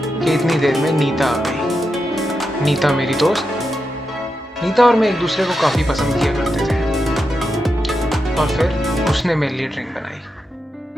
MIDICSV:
0, 0, Header, 1, 10, 480
1, 0, Start_track
1, 0, Key_signature, 3, "major"
1, 0, Tempo, 476190
1, 33, Time_signature, 4, 2, 24, 8
1, 9278, End_track
2, 0, Start_track
2, 0, Title_t, "Analog polysynth"
2, 0, Program_c, 0, 90
2, 273, Note_on_c, 0, 57, 82
2, 273, Note_on_c, 0, 61, 72
2, 273, Note_on_c, 0, 64, 74
2, 273, Note_on_c, 0, 73, 74
2, 273, Note_on_c, 0, 76, 90
2, 454, Note_off_c, 0, 57, 0
2, 454, Note_off_c, 0, 61, 0
2, 454, Note_off_c, 0, 64, 0
2, 454, Note_off_c, 0, 73, 0
2, 454, Note_off_c, 0, 76, 0
2, 639, Note_on_c, 0, 57, 80
2, 639, Note_on_c, 0, 61, 74
2, 639, Note_on_c, 0, 64, 72
2, 639, Note_on_c, 0, 73, 73
2, 639, Note_on_c, 0, 76, 88
2, 745, Note_off_c, 0, 57, 0
2, 745, Note_off_c, 0, 61, 0
2, 745, Note_off_c, 0, 64, 0
2, 745, Note_off_c, 0, 73, 0
2, 745, Note_off_c, 0, 76, 0
2, 993, Note_on_c, 0, 57, 96
2, 993, Note_on_c, 0, 61, 87
2, 993, Note_on_c, 0, 64, 88
2, 993, Note_on_c, 0, 73, 87
2, 993, Note_on_c, 0, 76, 103
2, 1328, Note_off_c, 0, 57, 0
2, 1328, Note_off_c, 0, 61, 0
2, 1328, Note_off_c, 0, 64, 0
2, 1328, Note_off_c, 0, 73, 0
2, 1328, Note_off_c, 0, 76, 0
2, 1358, Note_on_c, 0, 57, 97
2, 1358, Note_on_c, 0, 61, 87
2, 1358, Note_on_c, 0, 64, 92
2, 1358, Note_on_c, 0, 73, 88
2, 1358, Note_on_c, 0, 76, 108
2, 1533, Note_off_c, 0, 57, 0
2, 1533, Note_off_c, 0, 61, 0
2, 1533, Note_off_c, 0, 64, 0
2, 1533, Note_off_c, 0, 73, 0
2, 1533, Note_off_c, 0, 76, 0
2, 1598, Note_on_c, 0, 73, 77
2, 1598, Note_on_c, 0, 76, 96
2, 1599, Note_on_c, 0, 57, 87
2, 1599, Note_on_c, 0, 61, 77
2, 1599, Note_on_c, 0, 64, 77
2, 1773, Note_off_c, 0, 61, 0
2, 1773, Note_off_c, 0, 64, 0
2, 1773, Note_off_c, 0, 73, 0
2, 1773, Note_off_c, 0, 76, 0
2, 1774, Note_off_c, 0, 57, 0
2, 2194, Note_on_c, 0, 57, 75
2, 2194, Note_on_c, 0, 61, 71
2, 2194, Note_on_c, 0, 64, 69
2, 2194, Note_on_c, 0, 73, 68
2, 2194, Note_on_c, 0, 76, 84
2, 2374, Note_off_c, 0, 57, 0
2, 2374, Note_off_c, 0, 61, 0
2, 2374, Note_off_c, 0, 64, 0
2, 2374, Note_off_c, 0, 73, 0
2, 2374, Note_off_c, 0, 76, 0
2, 2558, Note_on_c, 0, 57, 75
2, 2558, Note_on_c, 0, 64, 67
2, 2558, Note_on_c, 0, 76, 81
2, 2559, Note_on_c, 0, 61, 66
2, 2559, Note_on_c, 0, 73, 68
2, 2665, Note_off_c, 0, 57, 0
2, 2665, Note_off_c, 0, 61, 0
2, 2665, Note_off_c, 0, 64, 0
2, 2665, Note_off_c, 0, 73, 0
2, 2665, Note_off_c, 0, 76, 0
2, 3154, Note_on_c, 0, 57, 80
2, 3154, Note_on_c, 0, 61, 69
2, 3154, Note_on_c, 0, 64, 72
2, 3154, Note_on_c, 0, 73, 72
2, 3154, Note_on_c, 0, 76, 89
2, 3334, Note_off_c, 0, 57, 0
2, 3334, Note_off_c, 0, 61, 0
2, 3334, Note_off_c, 0, 64, 0
2, 3334, Note_off_c, 0, 73, 0
2, 3334, Note_off_c, 0, 76, 0
2, 3519, Note_on_c, 0, 57, 74
2, 3519, Note_on_c, 0, 61, 66
2, 3519, Note_on_c, 0, 64, 67
2, 3519, Note_on_c, 0, 73, 66
2, 3519, Note_on_c, 0, 76, 81
2, 3625, Note_off_c, 0, 57, 0
2, 3625, Note_off_c, 0, 61, 0
2, 3625, Note_off_c, 0, 64, 0
2, 3625, Note_off_c, 0, 73, 0
2, 3625, Note_off_c, 0, 76, 0
2, 4113, Note_on_c, 0, 57, 80
2, 4113, Note_on_c, 0, 61, 72
2, 4113, Note_on_c, 0, 64, 73
2, 4113, Note_on_c, 0, 73, 74
2, 4113, Note_on_c, 0, 76, 89
2, 4294, Note_off_c, 0, 57, 0
2, 4294, Note_off_c, 0, 61, 0
2, 4294, Note_off_c, 0, 64, 0
2, 4294, Note_off_c, 0, 73, 0
2, 4294, Note_off_c, 0, 76, 0
2, 4593, Note_on_c, 0, 57, 83
2, 4593, Note_on_c, 0, 61, 78
2, 4593, Note_on_c, 0, 64, 77
2, 4593, Note_on_c, 0, 73, 78
2, 4593, Note_on_c, 0, 76, 93
2, 4773, Note_off_c, 0, 57, 0
2, 4773, Note_off_c, 0, 76, 0
2, 4774, Note_off_c, 0, 61, 0
2, 4774, Note_off_c, 0, 64, 0
2, 4774, Note_off_c, 0, 73, 0
2, 4833, Note_on_c, 0, 57, 82
2, 4833, Note_on_c, 0, 61, 77
2, 4833, Note_on_c, 0, 64, 76
2, 4833, Note_on_c, 0, 73, 78
2, 4833, Note_on_c, 0, 76, 95
2, 5014, Note_off_c, 0, 57, 0
2, 5014, Note_off_c, 0, 61, 0
2, 5014, Note_off_c, 0, 64, 0
2, 5014, Note_off_c, 0, 73, 0
2, 5014, Note_off_c, 0, 76, 0
2, 5073, Note_on_c, 0, 57, 83
2, 5073, Note_on_c, 0, 61, 78
2, 5073, Note_on_c, 0, 64, 79
2, 5073, Note_on_c, 0, 73, 76
2, 5073, Note_on_c, 0, 76, 95
2, 5253, Note_off_c, 0, 57, 0
2, 5253, Note_off_c, 0, 61, 0
2, 5253, Note_off_c, 0, 64, 0
2, 5253, Note_off_c, 0, 73, 0
2, 5253, Note_off_c, 0, 76, 0
2, 5313, Note_on_c, 0, 57, 81
2, 5313, Note_on_c, 0, 61, 78
2, 5313, Note_on_c, 0, 64, 77
2, 5313, Note_on_c, 0, 73, 77
2, 5313, Note_on_c, 0, 76, 90
2, 5494, Note_off_c, 0, 57, 0
2, 5494, Note_off_c, 0, 61, 0
2, 5494, Note_off_c, 0, 64, 0
2, 5494, Note_off_c, 0, 73, 0
2, 5494, Note_off_c, 0, 76, 0
2, 5553, Note_on_c, 0, 57, 89
2, 5553, Note_on_c, 0, 61, 81
2, 5553, Note_on_c, 0, 64, 82
2, 5553, Note_on_c, 0, 73, 83
2, 5553, Note_on_c, 0, 76, 93
2, 5734, Note_off_c, 0, 57, 0
2, 5734, Note_off_c, 0, 61, 0
2, 5734, Note_off_c, 0, 64, 0
2, 5734, Note_off_c, 0, 73, 0
2, 5734, Note_off_c, 0, 76, 0
2, 6033, Note_on_c, 0, 57, 82
2, 6033, Note_on_c, 0, 61, 75
2, 6033, Note_on_c, 0, 64, 74
2, 6033, Note_on_c, 0, 73, 71
2, 6033, Note_on_c, 0, 76, 88
2, 6214, Note_off_c, 0, 57, 0
2, 6214, Note_off_c, 0, 61, 0
2, 6214, Note_off_c, 0, 64, 0
2, 6214, Note_off_c, 0, 73, 0
2, 6214, Note_off_c, 0, 76, 0
2, 6399, Note_on_c, 0, 57, 81
2, 6399, Note_on_c, 0, 61, 74
2, 6399, Note_on_c, 0, 64, 75
2, 6399, Note_on_c, 0, 73, 74
2, 6399, Note_on_c, 0, 76, 92
2, 6505, Note_off_c, 0, 57, 0
2, 6505, Note_off_c, 0, 61, 0
2, 6505, Note_off_c, 0, 64, 0
2, 6505, Note_off_c, 0, 73, 0
2, 6505, Note_off_c, 0, 76, 0
2, 6753, Note_on_c, 0, 61, 87
2, 6754, Note_on_c, 0, 57, 98
2, 6754, Note_on_c, 0, 64, 89
2, 6754, Note_on_c, 0, 73, 89
2, 6754, Note_on_c, 0, 76, 110
2, 7088, Note_off_c, 0, 61, 0
2, 7089, Note_off_c, 0, 57, 0
2, 7089, Note_off_c, 0, 64, 0
2, 7089, Note_off_c, 0, 73, 0
2, 7089, Note_off_c, 0, 76, 0
2, 7119, Note_on_c, 0, 57, 97
2, 7119, Note_on_c, 0, 61, 92
2, 7119, Note_on_c, 0, 64, 91
2, 7119, Note_on_c, 0, 73, 89
2, 7119, Note_on_c, 0, 76, 104
2, 7293, Note_off_c, 0, 57, 0
2, 7293, Note_off_c, 0, 73, 0
2, 7293, Note_off_c, 0, 76, 0
2, 7294, Note_off_c, 0, 61, 0
2, 7294, Note_off_c, 0, 64, 0
2, 7359, Note_on_c, 0, 57, 86
2, 7359, Note_on_c, 0, 61, 76
2, 7359, Note_on_c, 0, 64, 78
2, 7359, Note_on_c, 0, 73, 79
2, 7359, Note_on_c, 0, 76, 94
2, 7534, Note_off_c, 0, 57, 0
2, 7534, Note_off_c, 0, 61, 0
2, 7534, Note_off_c, 0, 64, 0
2, 7534, Note_off_c, 0, 73, 0
2, 7534, Note_off_c, 0, 76, 0
2, 7954, Note_on_c, 0, 57, 80
2, 7954, Note_on_c, 0, 61, 74
2, 7954, Note_on_c, 0, 64, 72
2, 7954, Note_on_c, 0, 73, 73
2, 7954, Note_on_c, 0, 76, 90
2, 8134, Note_off_c, 0, 57, 0
2, 8134, Note_off_c, 0, 61, 0
2, 8134, Note_off_c, 0, 64, 0
2, 8134, Note_off_c, 0, 73, 0
2, 8134, Note_off_c, 0, 76, 0
2, 8319, Note_on_c, 0, 57, 81
2, 8319, Note_on_c, 0, 61, 74
2, 8319, Note_on_c, 0, 64, 78
2, 8319, Note_on_c, 0, 73, 75
2, 8319, Note_on_c, 0, 76, 92
2, 8425, Note_off_c, 0, 57, 0
2, 8425, Note_off_c, 0, 61, 0
2, 8425, Note_off_c, 0, 64, 0
2, 8425, Note_off_c, 0, 73, 0
2, 8425, Note_off_c, 0, 76, 0
2, 8673, Note_on_c, 0, 57, 98
2, 8673, Note_on_c, 0, 61, 92
2, 8673, Note_on_c, 0, 64, 88
2, 8673, Note_on_c, 0, 73, 91
2, 8673, Note_on_c, 0, 76, 109
2, 9008, Note_off_c, 0, 57, 0
2, 9008, Note_off_c, 0, 61, 0
2, 9008, Note_off_c, 0, 64, 0
2, 9008, Note_off_c, 0, 73, 0
2, 9008, Note_off_c, 0, 76, 0
2, 9039, Note_on_c, 0, 57, 101
2, 9039, Note_on_c, 0, 61, 91
2, 9039, Note_on_c, 0, 64, 90
2, 9039, Note_on_c, 0, 73, 94
2, 9039, Note_on_c, 0, 76, 110
2, 9213, Note_off_c, 0, 57, 0
2, 9214, Note_off_c, 0, 61, 0
2, 9214, Note_off_c, 0, 64, 0
2, 9214, Note_off_c, 0, 73, 0
2, 9214, Note_off_c, 0, 76, 0
2, 9278, End_track
3, 0, Start_track
3, 0, Title_t, "Clean electric guitar"
3, 0, Program_c, 1, 27
3, 0, Note_on_c, 1, 64, 69
3, 0, Note_on_c, 1, 68, 79
3, 661, Note_off_c, 1, 64, 0
3, 661, Note_off_c, 1, 68, 0
3, 753, Note_on_c, 1, 61, 76
3, 756, Note_on_c, 1, 69, 87
3, 1861, Note_off_c, 1, 61, 0
3, 1861, Note_off_c, 1, 69, 0
3, 1951, Note_on_c, 1, 61, 72
3, 1955, Note_on_c, 1, 69, 78
3, 2821, Note_off_c, 1, 61, 0
3, 2821, Note_off_c, 1, 69, 0
3, 2912, Note_on_c, 1, 61, 70
3, 2917, Note_on_c, 1, 69, 77
3, 3781, Note_off_c, 1, 69, 0
3, 3782, Note_off_c, 1, 61, 0
3, 5791, Note_on_c, 1, 61, 78
3, 5796, Note_on_c, 1, 64, 87
3, 6661, Note_off_c, 1, 61, 0
3, 6661, Note_off_c, 1, 64, 0
3, 7472, Note_on_c, 1, 64, 84
3, 7476, Note_on_c, 1, 68, 82
3, 8341, Note_off_c, 1, 64, 0
3, 8341, Note_off_c, 1, 68, 0
3, 8432, Note_on_c, 1, 61, 73
3, 8436, Note_on_c, 1, 69, 86
3, 9278, Note_off_c, 1, 61, 0
3, 9278, Note_off_c, 1, 69, 0
3, 9278, End_track
4, 0, Start_track
4, 0, Title_t, "Synth pluck"
4, 0, Program_c, 2, 84
4, 33, Note_on_c, 2, 69, 98
4, 98, Note_off_c, 2, 69, 0
4, 158, Note_on_c, 2, 57, 64
4, 218, Note_off_c, 2, 57, 0
4, 273, Note_on_c, 2, 69, 97
4, 338, Note_off_c, 2, 69, 0
4, 398, Note_on_c, 2, 57, 68
4, 458, Note_off_c, 2, 57, 0
4, 513, Note_on_c, 2, 57, 63
4, 578, Note_off_c, 2, 57, 0
4, 638, Note_on_c, 2, 66, 85
4, 698, Note_off_c, 2, 66, 0
4, 753, Note_on_c, 2, 57, 63
4, 818, Note_off_c, 2, 57, 0
4, 878, Note_on_c, 2, 69, 91
4, 938, Note_off_c, 2, 69, 0
4, 993, Note_on_c, 2, 57, 66
4, 1058, Note_off_c, 2, 57, 0
4, 1118, Note_on_c, 2, 57, 65
4, 1178, Note_off_c, 2, 57, 0
4, 1358, Note_on_c, 2, 57, 67
4, 1418, Note_off_c, 2, 57, 0
4, 1473, Note_on_c, 2, 57, 64
4, 1538, Note_off_c, 2, 57, 0
4, 1598, Note_on_c, 2, 69, 95
4, 1658, Note_off_c, 2, 69, 0
4, 1713, Note_on_c, 2, 57, 66
4, 1779, Note_off_c, 2, 57, 0
4, 1839, Note_on_c, 2, 57, 69
4, 1898, Note_off_c, 2, 57, 0
4, 1953, Note_on_c, 2, 73, 91
4, 2018, Note_off_c, 2, 73, 0
4, 2078, Note_on_c, 2, 64, 59
4, 2138, Note_off_c, 2, 64, 0
4, 2193, Note_on_c, 2, 73, 90
4, 2259, Note_off_c, 2, 73, 0
4, 2319, Note_on_c, 2, 64, 59
4, 2378, Note_off_c, 2, 64, 0
4, 2433, Note_on_c, 2, 64, 58
4, 2499, Note_off_c, 2, 64, 0
4, 2559, Note_on_c, 2, 69, 82
4, 2618, Note_off_c, 2, 69, 0
4, 2673, Note_on_c, 2, 64, 62
4, 2739, Note_off_c, 2, 64, 0
4, 2798, Note_on_c, 2, 73, 87
4, 2858, Note_off_c, 2, 73, 0
4, 2913, Note_on_c, 2, 73, 99
4, 2978, Note_off_c, 2, 73, 0
4, 3038, Note_on_c, 2, 64, 65
4, 3098, Note_off_c, 2, 64, 0
4, 3154, Note_on_c, 2, 73, 91
4, 3219, Note_off_c, 2, 73, 0
4, 3279, Note_on_c, 2, 64, 61
4, 3338, Note_off_c, 2, 64, 0
4, 3394, Note_on_c, 2, 64, 62
4, 3459, Note_off_c, 2, 64, 0
4, 3518, Note_on_c, 2, 69, 88
4, 3578, Note_off_c, 2, 69, 0
4, 3633, Note_on_c, 2, 64, 59
4, 3699, Note_off_c, 2, 64, 0
4, 3759, Note_on_c, 2, 73, 92
4, 3818, Note_off_c, 2, 73, 0
4, 5793, Note_on_c, 2, 71, 104
4, 5859, Note_off_c, 2, 71, 0
4, 5918, Note_on_c, 2, 64, 66
4, 5978, Note_off_c, 2, 64, 0
4, 6033, Note_on_c, 2, 71, 98
4, 6099, Note_off_c, 2, 71, 0
4, 6158, Note_on_c, 2, 64, 67
4, 6218, Note_off_c, 2, 64, 0
4, 6274, Note_on_c, 2, 64, 61
4, 6339, Note_off_c, 2, 64, 0
4, 6399, Note_on_c, 2, 68, 91
4, 6458, Note_off_c, 2, 68, 0
4, 6514, Note_on_c, 2, 64, 66
4, 6579, Note_off_c, 2, 64, 0
4, 6639, Note_on_c, 2, 71, 97
4, 6699, Note_off_c, 2, 71, 0
4, 6753, Note_on_c, 2, 64, 68
4, 6819, Note_off_c, 2, 64, 0
4, 6878, Note_on_c, 2, 64, 68
4, 6938, Note_off_c, 2, 64, 0
4, 7119, Note_on_c, 2, 64, 68
4, 7178, Note_off_c, 2, 64, 0
4, 7233, Note_on_c, 2, 64, 65
4, 7298, Note_off_c, 2, 64, 0
4, 7358, Note_on_c, 2, 71, 93
4, 7418, Note_off_c, 2, 71, 0
4, 7473, Note_on_c, 2, 64, 64
4, 7539, Note_off_c, 2, 64, 0
4, 7598, Note_on_c, 2, 64, 70
4, 7658, Note_off_c, 2, 64, 0
4, 7713, Note_on_c, 2, 69, 100
4, 7778, Note_off_c, 2, 69, 0
4, 7838, Note_on_c, 2, 57, 65
4, 7898, Note_off_c, 2, 57, 0
4, 7953, Note_on_c, 2, 69, 97
4, 8018, Note_off_c, 2, 69, 0
4, 8078, Note_on_c, 2, 57, 65
4, 8138, Note_off_c, 2, 57, 0
4, 8193, Note_on_c, 2, 57, 60
4, 8259, Note_off_c, 2, 57, 0
4, 8318, Note_on_c, 2, 66, 92
4, 8378, Note_off_c, 2, 66, 0
4, 8433, Note_on_c, 2, 57, 65
4, 8498, Note_off_c, 2, 57, 0
4, 8558, Note_on_c, 2, 69, 94
4, 8618, Note_off_c, 2, 69, 0
4, 8673, Note_on_c, 2, 57, 68
4, 8739, Note_off_c, 2, 57, 0
4, 8799, Note_on_c, 2, 57, 66
4, 8859, Note_off_c, 2, 57, 0
4, 9039, Note_on_c, 2, 57, 67
4, 9099, Note_off_c, 2, 57, 0
4, 9153, Note_on_c, 2, 57, 65
4, 9219, Note_off_c, 2, 57, 0
4, 9278, End_track
5, 0, Start_track
5, 0, Title_t, "Ambient pad"
5, 0, Program_c, 3, 92
5, 0, Note_on_c, 3, 45, 78
5, 0, Note_on_c, 3, 57, 74
5, 0, Note_on_c, 3, 61, 73
5, 0, Note_on_c, 3, 64, 71
5, 0, Note_on_c, 3, 76, 87
5, 3833, Note_off_c, 3, 45, 0
5, 3833, Note_off_c, 3, 57, 0
5, 3833, Note_off_c, 3, 61, 0
5, 3833, Note_off_c, 3, 64, 0
5, 3833, Note_off_c, 3, 76, 0
5, 5794, Note_on_c, 3, 57, 82
5, 5794, Note_on_c, 3, 61, 73
5, 5794, Note_on_c, 3, 64, 92
5, 9278, Note_off_c, 3, 57, 0
5, 9278, Note_off_c, 3, 61, 0
5, 9278, Note_off_c, 3, 64, 0
5, 9278, End_track
6, 0, Start_track
6, 0, Title_t, "Analog synth bass"
6, 0, Program_c, 4, 38
6, 6033, Note_on_c, 4, 33, 98
6, 6227, Note_off_c, 4, 33, 0
6, 6513, Note_on_c, 4, 33, 102
6, 6707, Note_off_c, 4, 33, 0
6, 6753, Note_on_c, 4, 33, 87
6, 6947, Note_off_c, 4, 33, 0
6, 6993, Note_on_c, 4, 33, 80
6, 7187, Note_off_c, 4, 33, 0
6, 7473, Note_on_c, 4, 33, 102
6, 7667, Note_off_c, 4, 33, 0
6, 7953, Note_on_c, 4, 33, 99
6, 8147, Note_off_c, 4, 33, 0
6, 8433, Note_on_c, 4, 33, 105
6, 8627, Note_off_c, 4, 33, 0
6, 8674, Note_on_c, 4, 33, 87
6, 8867, Note_off_c, 4, 33, 0
6, 8913, Note_on_c, 4, 33, 82
6, 9107, Note_off_c, 4, 33, 0
6, 9278, End_track
7, 0, Start_track
7, 0, Title_t, "Impact"
7, 0, Program_c, 5, 103
7, 5793, Note_on_c, 5, 60, 78
7, 7713, Note_off_c, 5, 60, 0
7, 9278, End_track
8, 0, Start_track
8, 0, Title_t, "Reverse cymbal"
8, 0, Program_c, 6, 119
8, 4833, Note_on_c, 6, 60, 80
8, 5793, Note_off_c, 6, 60, 0
8, 9278, End_track
9, 0, Start_track
9, 0, Title_t, "Riser"
9, 0, Program_c, 7, 103
9, 0, Note_on_c, 7, 60, 80
9, 3873, Note_off_c, 7, 60, 0
9, 9278, End_track
10, 0, Start_track
10, 0, Title_t, "Drums"
10, 33, Note_on_c, 9, 42, 53
10, 134, Note_off_c, 9, 42, 0
10, 273, Note_on_c, 9, 46, 110
10, 374, Note_off_c, 9, 46, 0
10, 398, Note_on_c, 9, 42, 66
10, 499, Note_off_c, 9, 42, 0
10, 512, Note_on_c, 9, 39, 122
10, 513, Note_on_c, 9, 42, 52
10, 613, Note_off_c, 9, 39, 0
10, 614, Note_off_c, 9, 42, 0
10, 753, Note_on_c, 9, 46, 106
10, 854, Note_off_c, 9, 46, 0
10, 878, Note_on_c, 9, 42, 66
10, 979, Note_off_c, 9, 42, 0
10, 993, Note_on_c, 9, 42, 52
10, 1094, Note_off_c, 9, 42, 0
10, 1233, Note_on_c, 9, 46, 115
10, 1334, Note_off_c, 9, 46, 0
10, 1358, Note_on_c, 9, 42, 64
10, 1459, Note_off_c, 9, 42, 0
10, 1472, Note_on_c, 9, 39, 123
10, 1473, Note_on_c, 9, 42, 54
10, 1573, Note_off_c, 9, 39, 0
10, 1574, Note_off_c, 9, 42, 0
10, 1713, Note_on_c, 9, 46, 112
10, 1814, Note_off_c, 9, 46, 0
10, 1838, Note_on_c, 9, 42, 68
10, 1939, Note_off_c, 9, 42, 0
10, 1953, Note_on_c, 9, 42, 50
10, 2054, Note_off_c, 9, 42, 0
10, 2193, Note_on_c, 9, 46, 114
10, 2294, Note_off_c, 9, 46, 0
10, 2319, Note_on_c, 9, 42, 61
10, 2419, Note_off_c, 9, 42, 0
10, 2432, Note_on_c, 9, 39, 118
10, 2433, Note_on_c, 9, 42, 52
10, 2533, Note_off_c, 9, 39, 0
10, 2534, Note_off_c, 9, 42, 0
10, 2673, Note_on_c, 9, 46, 111
10, 2774, Note_off_c, 9, 46, 0
10, 2798, Note_on_c, 9, 42, 65
10, 2899, Note_off_c, 9, 42, 0
10, 2913, Note_on_c, 9, 42, 52
10, 3014, Note_off_c, 9, 42, 0
10, 3153, Note_on_c, 9, 46, 114
10, 3254, Note_off_c, 9, 46, 0
10, 3279, Note_on_c, 9, 42, 64
10, 3379, Note_off_c, 9, 42, 0
10, 3392, Note_on_c, 9, 39, 123
10, 3393, Note_on_c, 9, 42, 51
10, 3493, Note_off_c, 9, 39, 0
10, 3494, Note_off_c, 9, 42, 0
10, 3633, Note_on_c, 9, 46, 112
10, 3734, Note_off_c, 9, 46, 0
10, 3759, Note_on_c, 9, 42, 65
10, 3859, Note_off_c, 9, 42, 0
10, 5439, Note_on_c, 9, 38, 50
10, 5539, Note_off_c, 9, 38, 0
10, 5553, Note_on_c, 9, 38, 80
10, 5654, Note_off_c, 9, 38, 0
10, 5679, Note_on_c, 9, 38, 78
10, 5779, Note_off_c, 9, 38, 0
10, 5793, Note_on_c, 9, 36, 123
10, 5794, Note_on_c, 9, 42, 55
10, 5794, Note_on_c, 9, 49, 99
10, 5894, Note_off_c, 9, 36, 0
10, 5894, Note_off_c, 9, 42, 0
10, 5894, Note_off_c, 9, 49, 0
10, 6034, Note_on_c, 9, 46, 104
10, 6034, Note_on_c, 9, 76, 65
10, 6134, Note_off_c, 9, 46, 0
10, 6134, Note_off_c, 9, 76, 0
10, 6159, Note_on_c, 9, 42, 67
10, 6259, Note_off_c, 9, 42, 0
10, 6272, Note_on_c, 9, 39, 118
10, 6273, Note_on_c, 9, 36, 109
10, 6273, Note_on_c, 9, 42, 53
10, 6373, Note_off_c, 9, 39, 0
10, 6374, Note_off_c, 9, 36, 0
10, 6374, Note_off_c, 9, 42, 0
10, 6513, Note_on_c, 9, 46, 102
10, 6513, Note_on_c, 9, 76, 78
10, 6614, Note_off_c, 9, 46, 0
10, 6614, Note_off_c, 9, 76, 0
10, 6639, Note_on_c, 9, 42, 72
10, 6739, Note_off_c, 9, 42, 0
10, 6753, Note_on_c, 9, 36, 115
10, 6753, Note_on_c, 9, 42, 55
10, 6854, Note_off_c, 9, 36, 0
10, 6854, Note_off_c, 9, 42, 0
10, 6993, Note_on_c, 9, 46, 116
10, 7094, Note_off_c, 9, 46, 0
10, 7118, Note_on_c, 9, 42, 69
10, 7219, Note_off_c, 9, 42, 0
10, 7232, Note_on_c, 9, 39, 127
10, 7233, Note_on_c, 9, 36, 104
10, 7233, Note_on_c, 9, 42, 54
10, 7333, Note_off_c, 9, 39, 0
10, 7334, Note_off_c, 9, 36, 0
10, 7334, Note_off_c, 9, 42, 0
10, 7473, Note_on_c, 9, 46, 105
10, 7473, Note_on_c, 9, 76, 62
10, 7574, Note_off_c, 9, 46, 0
10, 7574, Note_off_c, 9, 76, 0
10, 7598, Note_on_c, 9, 42, 71
10, 7699, Note_off_c, 9, 42, 0
10, 7713, Note_on_c, 9, 36, 127
10, 7713, Note_on_c, 9, 42, 55
10, 7814, Note_off_c, 9, 36, 0
10, 7814, Note_off_c, 9, 42, 0
10, 7953, Note_on_c, 9, 46, 110
10, 7953, Note_on_c, 9, 76, 63
10, 8054, Note_off_c, 9, 46, 0
10, 8054, Note_off_c, 9, 76, 0
10, 8078, Note_on_c, 9, 42, 65
10, 8179, Note_off_c, 9, 42, 0
10, 8192, Note_on_c, 9, 39, 123
10, 8193, Note_on_c, 9, 36, 111
10, 8193, Note_on_c, 9, 42, 54
10, 8293, Note_off_c, 9, 39, 0
10, 8294, Note_off_c, 9, 36, 0
10, 8294, Note_off_c, 9, 42, 0
10, 8433, Note_on_c, 9, 46, 110
10, 8534, Note_off_c, 9, 46, 0
10, 8558, Note_on_c, 9, 42, 71
10, 8659, Note_off_c, 9, 42, 0
10, 8673, Note_on_c, 9, 36, 122
10, 8673, Note_on_c, 9, 42, 53
10, 8673, Note_on_c, 9, 76, 74
10, 8774, Note_off_c, 9, 36, 0
10, 8774, Note_off_c, 9, 42, 0
10, 8774, Note_off_c, 9, 76, 0
10, 8913, Note_on_c, 9, 46, 120
10, 9014, Note_off_c, 9, 46, 0
10, 9038, Note_on_c, 9, 42, 66
10, 9139, Note_off_c, 9, 42, 0
10, 9152, Note_on_c, 9, 39, 125
10, 9153, Note_on_c, 9, 36, 106
10, 9153, Note_on_c, 9, 42, 55
10, 9253, Note_off_c, 9, 39, 0
10, 9254, Note_off_c, 9, 36, 0
10, 9254, Note_off_c, 9, 42, 0
10, 9278, End_track
0, 0, End_of_file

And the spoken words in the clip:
कि इतनी देर में नीता आ गई। नीता मेरी दोस्त। नीता और मैं एक दूसरे को काफ़ी पसंद किया करते थे। और फिर उसने मेरे लिए ड्रिंक बनाई।